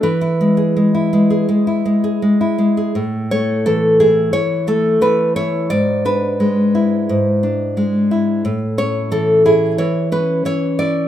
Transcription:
\new Staff \with { instrumentName = "Nylon-string guitar" } { \time 4/4 \key a \major \tempo 4 = 88 << { b'2. r4 | r8 cis''8 a'8 gis'8 cis''8 a'8 b'8 cis''8 | d''8 b'2.~ b'8 | r8 cis''8 a'8 gis'8 cis''8 b'8 cis''8 d''8 | } \\ { e16 e'16 gis16 gis'16 gis16 e'16 gis16 gis'16 gis16 e'16 gis16 gis'16 gis16 e'16 gis16 gis'16 | a,8 a8 e8 e'8 e8 a8 e8 e'8 | gis,8 d'8 gis8 e'8 gis,8 d'8 gis8 e'8 | a,8 cis'8 e8 e'8 e8 cis'8 e8 e'8 | } >> }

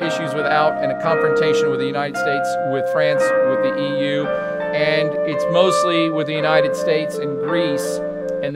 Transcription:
<<
  \new Staff \with { instrumentName = "Alto flute" } { \time 12/8 \key c \dorian \tempo 4. = 56 ees''4. bes'4 r8 c''2. | d''2. c''8 d''8 a'8 c''8 d''8 c''8 | }
  \new Staff \with { instrumentName = "Harp" } { \time 12/8 \key c \dorian <g' bes' g'' bes''>8 <f' f''>4 <ees' ees''>4. <f' f''>4. <ees' ees''>4. | <g' g''>8 <a' a''>4 <c'' c'''>8 <d'' d'''>4 <c'' c'''>4. <a' a''>4. | }
  \new Staff \with { instrumentName = "Harp" } { \time 12/8 \key c \dorian <c, g bes c' d'>4. <c, g bes c' d'>2. <c, g bes c' d'>4. | <f, g a c' d'>2. <f, g a c' d'>4. <f, g a c' d'>4. | }
>>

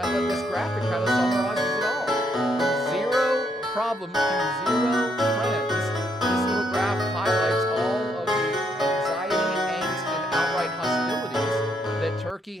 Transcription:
<<
  \new Staff \with { instrumentName = "Harpsichord" } { \time 4/4 \key a \major \tempo 4 = 58 << { e''16 d''8. b'16 d''16 cis''16 b'16 a'8 b'8 cis''4 | \key cis \minor fis''8 e''4. gis''16 fis''16 e''16 dis''16 cis''4 | bis'8 dis''16 e''16 fis''8 gis''8 fis''16 e''16 fis''16 gis''4~ gis''16 | } \\ { gis'4 fis'4 e'4 b'8 a'8 | cis'16 dis'16 e'16 fis'16 e'16 gis'16 fis'16 e'16 dis'8 fis'8 fis'16 a'8. | gis'16 fis'8. dis'16 fis'16 e'16 dis'16 cis'8 dis'8 e'4 | } >> }
  \new Staff \with { instrumentName = "Harpsichord" } { \clef bass \time 4/4 \key a \major << { r1 | \key cis \minor dis'4 cis'4 b4 a4 | gis4 fis4 e4 cis4 | } \\ { e,8 gis,16 a,16 b,8 d8 cis16 b,16 cis16 d4~ d16 | cis8 b,8 a,8 gis,8 fis,8 gis,8 a,8 b,8 | bis,8 cis8 dis8 bis,8 cis8 b,8 a,8 gis,8 | } >> }
>>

